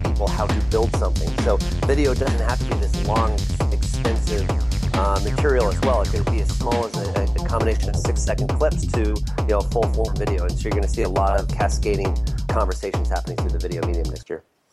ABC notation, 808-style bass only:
X:1
M:4/4
L:1/16
Q:1/4=135
K:Cphr
V:1 name="808-style bass" clef=bass
z F,,, F,,, F,,, z F,,, F,,, F,,, z F,,, F,,, F,,, z F,,, F,,, F,,, | z F,,, F,,, F,,, z F,,, F,,, F,,, z F,,, F,,, F,,, z F,,, F,,, F,,, | z F,,, F,,, F,,, z F,,, F,,, F,,, z F,,, F,,, F,,, z F,,, F,,, F,,, | z F,,, F,,, F,,, z F,,, F,,, F,,, z F,,, F,,, F,,, z4 |
z F,,, F,,, F,,, z F,,, F,,, F,,, z F,,, F,,, F,,, z F,,, F,,, F,,, | z F,,, F,,, F,,, z F,,, F,,, F,,, z F,,, F,,, F,,, z F,,, F,,, F,,, | z F,,, F,,, F,,, z F,,, F,,, F,,, z F,,, F,,, F,,, z F,,, F,,, F,,, | z16 |]